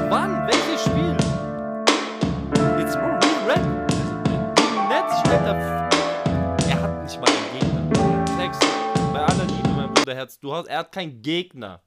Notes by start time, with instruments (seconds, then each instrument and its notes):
Already playing: upright bass D2, upright piano A3 D4 F4 E5
0.53 snare, clap, closed hi-hat
0.86 upright bass E2, kick
1.19 upright bass D2, kick, closed hi-hat
1.88 snare, clap, closed hi-hat
2.21 upright bass C#2, kick, snare
2.52 upright bass D2, upright piano D3 A3, kick, closed hi-hat
2.57 upright piano E4 E5
2.64 upright piano F4
2.90 upright bass C2
3.23 snare, clap, closed hi-hat
3.56 upright bass D2, kick
3.89 upright bass A1, kick, closed hi-hat
4.25 kick
4.57 upright piano A5 D6, snare, clap, closed hi-hat
4.77 upright piano G5 C#6
4.90 upright piano E5 A5
5.11 upright bass D#2, upright piano F5
5.24 upright bass E2, upright piano B3 E4, kick, closed hi-hat
5.29 upright piano G#4 D5
5.92 snare, clap, closed hi-hat
6.26 upright bass F2, kick
6.59 upright bass E2, kick, closed hi-hat
7.27 snare, clap, closed hi-hat
7.61 upright bass D#2, kick, snare
7.91 upright bass E2, upright piano A3 C#4, kick
7.95 upright piano G4, closed hi-hat
8.27 upright bass C#2, closed hi-hat
8.62 snare, clap, closed hi-hat
8.95 upright bass E2, kick, closed hi-hat
9.28 upright bass C2, kick, closed hi-hat
9.49 snare
9.65 kick
9.97 snare, clap, closed hi-hat